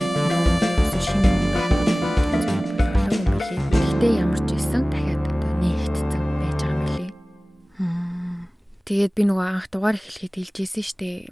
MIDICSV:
0, 0, Header, 1, 8, 480
1, 0, Start_track
1, 0, Tempo, 619835
1, 959, Time_signature, 4, 2, 24, 8
1, 7855, End_track
2, 0, Start_track
2, 0, Title_t, "Harmonica"
2, 0, Program_c, 0, 22
2, 0, Note_on_c, 0, 74, 102
2, 719, Note_off_c, 0, 74, 0
2, 726, Note_on_c, 0, 74, 96
2, 2372, Note_off_c, 0, 74, 0
2, 7855, End_track
3, 0, Start_track
3, 0, Title_t, "Clean electric guitar"
3, 0, Program_c, 1, 27
3, 229, Note_on_c, 1, 67, 83
3, 234, Note_on_c, 1, 72, 84
3, 241, Note_on_c, 1, 77, 90
3, 342, Note_off_c, 1, 67, 0
3, 344, Note_off_c, 1, 72, 0
3, 348, Note_off_c, 1, 77, 0
3, 480, Note_on_c, 1, 67, 78
3, 480, Note_on_c, 1, 72, 90
3, 488, Note_on_c, 1, 77, 94
3, 588, Note_off_c, 1, 67, 0
3, 588, Note_off_c, 1, 72, 0
3, 592, Note_off_c, 1, 77, 0
3, 829, Note_on_c, 1, 77, 60
3, 834, Note_on_c, 1, 72, 63
3, 839, Note_on_c, 1, 67, 50
3, 919, Note_off_c, 1, 77, 0
3, 921, Note_off_c, 1, 72, 0
3, 924, Note_off_c, 1, 67, 0
3, 958, Note_on_c, 1, 69, 82
3, 961, Note_on_c, 1, 71, 89
3, 963, Note_on_c, 1, 77, 99
3, 1066, Note_off_c, 1, 77, 0
3, 1067, Note_off_c, 1, 69, 0
3, 1068, Note_off_c, 1, 71, 0
3, 1326, Note_on_c, 1, 71, 58
3, 1326, Note_on_c, 1, 79, 70
3, 1331, Note_on_c, 1, 69, 57
3, 1407, Note_off_c, 1, 71, 0
3, 1407, Note_off_c, 1, 79, 0
3, 1410, Note_off_c, 1, 69, 0
3, 1808, Note_on_c, 1, 77, 71
3, 1812, Note_on_c, 1, 71, 74
3, 1817, Note_on_c, 1, 69, 69
3, 1959, Note_off_c, 1, 77, 0
3, 1961, Note_off_c, 1, 71, 0
3, 1963, Note_off_c, 1, 69, 0
3, 2161, Note_on_c, 1, 69, 91
3, 2165, Note_on_c, 1, 71, 93
3, 2170, Note_on_c, 1, 77, 79
3, 2269, Note_off_c, 1, 69, 0
3, 2269, Note_off_c, 1, 77, 0
3, 2270, Note_off_c, 1, 71, 0
3, 2633, Note_on_c, 1, 69, 91
3, 2637, Note_on_c, 1, 71, 87
3, 2643, Note_on_c, 1, 77, 107
3, 2745, Note_off_c, 1, 69, 0
3, 2747, Note_off_c, 1, 71, 0
3, 2750, Note_off_c, 1, 77, 0
3, 2877, Note_on_c, 1, 67, 79
3, 2904, Note_on_c, 1, 72, 88
3, 5960, Note_off_c, 1, 67, 0
3, 5974, Note_off_c, 1, 72, 0
3, 7855, End_track
4, 0, Start_track
4, 0, Title_t, "Horn section"
4, 0, Program_c, 2, 61
4, 1200, Note_on_c, 2, 62, 99
4, 1202, Note_on_c, 2, 65, 102
4, 1205, Note_on_c, 2, 59, 101
4, 1205, Note_on_c, 2, 71, 110
4, 1276, Note_off_c, 2, 62, 0
4, 1278, Note_off_c, 2, 65, 0
4, 1280, Note_off_c, 2, 59, 0
4, 1280, Note_off_c, 2, 71, 0
4, 1567, Note_on_c, 2, 59, 95
4, 1567, Note_on_c, 2, 65, 104
4, 1567, Note_on_c, 2, 71, 103
4, 1573, Note_on_c, 2, 62, 96
4, 1717, Note_off_c, 2, 59, 0
4, 1717, Note_off_c, 2, 71, 0
4, 1718, Note_off_c, 2, 65, 0
4, 1722, Note_off_c, 2, 62, 0
4, 2888, Note_on_c, 2, 57, 90
4, 2889, Note_on_c, 2, 67, 87
4, 2892, Note_on_c, 2, 60, 86
4, 2892, Note_on_c, 2, 72, 94
4, 5393, Note_off_c, 2, 57, 0
4, 5393, Note_off_c, 2, 67, 0
4, 5395, Note_off_c, 2, 60, 0
4, 5395, Note_off_c, 2, 72, 0
4, 7855, End_track
5, 0, Start_track
5, 0, Title_t, "Reed electric piano"
5, 0, Program_c, 3, 4
5, 0, Note_on_c, 3, 53, 82
5, 0, Note_on_c, 3, 55, 70
5, 0, Note_on_c, 3, 60, 71
5, 0, Note_on_c, 3, 65, 92
5, 425, Note_off_c, 3, 53, 0
5, 427, Note_off_c, 3, 55, 0
5, 429, Note_off_c, 3, 60, 0
5, 431, Note_off_c, 3, 65, 0
5, 952, Note_on_c, 3, 53, 84
5, 955, Note_on_c, 3, 57, 73
5, 960, Note_on_c, 3, 59, 72
5, 965, Note_on_c, 3, 62, 82
5, 1162, Note_off_c, 3, 53, 0
5, 1163, Note_off_c, 3, 57, 0
5, 1166, Note_off_c, 3, 59, 0
5, 1169, Note_off_c, 3, 62, 0
5, 1309, Note_on_c, 3, 53, 96
5, 1316, Note_on_c, 3, 57, 82
5, 1319, Note_on_c, 3, 59, 74
5, 1325, Note_on_c, 3, 62, 104
5, 1590, Note_off_c, 3, 53, 0
5, 1593, Note_off_c, 3, 57, 0
5, 1594, Note_off_c, 3, 59, 0
5, 1597, Note_off_c, 3, 62, 0
5, 1792, Note_on_c, 3, 53, 82
5, 1798, Note_on_c, 3, 57, 85
5, 1802, Note_on_c, 3, 59, 87
5, 1806, Note_on_c, 3, 62, 105
5, 2347, Note_off_c, 3, 53, 0
5, 2349, Note_off_c, 3, 57, 0
5, 2352, Note_off_c, 3, 59, 0
5, 2353, Note_off_c, 3, 62, 0
5, 2854, Note_on_c, 3, 53, 78
5, 2871, Note_on_c, 3, 55, 82
5, 2891, Note_on_c, 3, 60, 80
5, 2907, Note_on_c, 3, 64, 91
5, 5918, Note_off_c, 3, 53, 0
5, 5926, Note_off_c, 3, 55, 0
5, 5936, Note_off_c, 3, 60, 0
5, 5944, Note_off_c, 3, 64, 0
5, 7855, End_track
6, 0, Start_track
6, 0, Title_t, "Analog synth bass"
6, 0, Program_c, 4, 38
6, 123, Note_on_c, 4, 50, 102
6, 213, Note_off_c, 4, 50, 0
6, 354, Note_on_c, 4, 41, 78
6, 448, Note_off_c, 4, 41, 0
6, 600, Note_on_c, 4, 38, 85
6, 692, Note_off_c, 4, 38, 0
6, 715, Note_on_c, 4, 29, 104
6, 809, Note_off_c, 4, 29, 0
6, 839, Note_on_c, 4, 30, 88
6, 931, Note_off_c, 4, 30, 0
6, 957, Note_on_c, 4, 31, 110
6, 1234, Note_off_c, 4, 31, 0
6, 1323, Note_on_c, 4, 35, 102
6, 1414, Note_off_c, 4, 35, 0
6, 1555, Note_on_c, 4, 38, 51
6, 1604, Note_off_c, 4, 38, 0
6, 1683, Note_on_c, 4, 38, 91
6, 1865, Note_off_c, 4, 38, 0
6, 1918, Note_on_c, 4, 43, 101
6, 2011, Note_off_c, 4, 43, 0
6, 2163, Note_on_c, 4, 43, 48
6, 2210, Note_off_c, 4, 43, 0
6, 2286, Note_on_c, 4, 43, 107
6, 2376, Note_off_c, 4, 43, 0
6, 2533, Note_on_c, 4, 43, 88
6, 2620, Note_off_c, 4, 43, 0
6, 2766, Note_on_c, 4, 37, 78
6, 2856, Note_off_c, 4, 37, 0
6, 2885, Note_on_c, 4, 38, 107
6, 5391, Note_off_c, 4, 38, 0
6, 7855, End_track
7, 0, Start_track
7, 0, Title_t, "Muted clean electric guitar strokes"
7, 114, Note_on_c, 9, 29, 49
7, 191, Note_off_c, 9, 29, 0
7, 358, Note_on_c, 9, 29, 45
7, 436, Note_off_c, 9, 29, 0
7, 713, Note_on_c, 9, 29, 53
7, 791, Note_off_c, 9, 29, 0
7, 1075, Note_on_c, 9, 29, 45
7, 1153, Note_off_c, 9, 29, 0
7, 1205, Note_on_c, 9, 29, 51
7, 1282, Note_off_c, 9, 29, 0
7, 1444, Note_on_c, 9, 29, 45
7, 1522, Note_off_c, 9, 29, 0
7, 1566, Note_on_c, 9, 29, 41
7, 1643, Note_off_c, 9, 29, 0
7, 2045, Note_on_c, 9, 29, 50
7, 2123, Note_off_c, 9, 29, 0
7, 2279, Note_on_c, 9, 29, 46
7, 2356, Note_off_c, 9, 29, 0
7, 2526, Note_on_c, 9, 29, 43
7, 2603, Note_off_c, 9, 29, 0
7, 2769, Note_on_c, 9, 29, 44
7, 2847, Note_off_c, 9, 29, 0
7, 7855, End_track
8, 0, Start_track
8, 0, Title_t, "Drums"
8, 0, Note_on_c, 9, 42, 99
8, 74, Note_off_c, 9, 42, 0
8, 119, Note_on_c, 9, 38, 39
8, 196, Note_off_c, 9, 38, 0
8, 235, Note_on_c, 9, 42, 84
8, 312, Note_off_c, 9, 42, 0
8, 345, Note_on_c, 9, 42, 52
8, 355, Note_on_c, 9, 36, 86
8, 358, Note_on_c, 9, 38, 35
8, 423, Note_off_c, 9, 42, 0
8, 432, Note_off_c, 9, 36, 0
8, 435, Note_off_c, 9, 38, 0
8, 468, Note_on_c, 9, 42, 86
8, 479, Note_on_c, 9, 38, 127
8, 546, Note_off_c, 9, 42, 0
8, 557, Note_off_c, 9, 38, 0
8, 602, Note_on_c, 9, 36, 90
8, 604, Note_on_c, 9, 38, 37
8, 679, Note_off_c, 9, 36, 0
8, 681, Note_off_c, 9, 38, 0
8, 715, Note_on_c, 9, 42, 57
8, 792, Note_off_c, 9, 42, 0
8, 958, Note_on_c, 9, 42, 94
8, 959, Note_on_c, 9, 36, 120
8, 1036, Note_off_c, 9, 36, 0
8, 1036, Note_off_c, 9, 42, 0
8, 1089, Note_on_c, 9, 38, 35
8, 1166, Note_off_c, 9, 38, 0
8, 1209, Note_on_c, 9, 42, 72
8, 1286, Note_off_c, 9, 42, 0
8, 1324, Note_on_c, 9, 36, 107
8, 1327, Note_on_c, 9, 38, 33
8, 1402, Note_off_c, 9, 36, 0
8, 1404, Note_off_c, 9, 38, 0
8, 1442, Note_on_c, 9, 42, 92
8, 1449, Note_on_c, 9, 38, 110
8, 1519, Note_off_c, 9, 42, 0
8, 1527, Note_off_c, 9, 38, 0
8, 1681, Note_on_c, 9, 36, 90
8, 1683, Note_on_c, 9, 42, 75
8, 1758, Note_off_c, 9, 36, 0
8, 1760, Note_off_c, 9, 42, 0
8, 1798, Note_on_c, 9, 42, 61
8, 1875, Note_off_c, 9, 42, 0
8, 1919, Note_on_c, 9, 42, 103
8, 1997, Note_off_c, 9, 42, 0
8, 2050, Note_on_c, 9, 38, 37
8, 2127, Note_off_c, 9, 38, 0
8, 2164, Note_on_c, 9, 36, 88
8, 2168, Note_on_c, 9, 42, 66
8, 2242, Note_off_c, 9, 36, 0
8, 2246, Note_off_c, 9, 42, 0
8, 2283, Note_on_c, 9, 36, 88
8, 2361, Note_off_c, 9, 36, 0
8, 2403, Note_on_c, 9, 42, 92
8, 2414, Note_on_c, 9, 38, 117
8, 2481, Note_off_c, 9, 42, 0
8, 2492, Note_off_c, 9, 38, 0
8, 2530, Note_on_c, 9, 36, 83
8, 2608, Note_off_c, 9, 36, 0
8, 2649, Note_on_c, 9, 46, 64
8, 2727, Note_off_c, 9, 46, 0
8, 2778, Note_on_c, 9, 38, 31
8, 2855, Note_off_c, 9, 38, 0
8, 2886, Note_on_c, 9, 36, 93
8, 2891, Note_on_c, 9, 55, 78
8, 2898, Note_on_c, 9, 38, 93
8, 2963, Note_off_c, 9, 36, 0
8, 2968, Note_off_c, 9, 55, 0
8, 2975, Note_off_c, 9, 38, 0
8, 7855, End_track
0, 0, End_of_file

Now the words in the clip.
нөө ерөөсө шин баримт маримт янз бүрийн бол олоогүй юм билий. Гэхдээ ямар ч байсан дахиад одоо нээгтцэн байж байгаа юм билий. Тэгээд би нөгөө анх дугаар эхлэхэд хэлжсэн штэ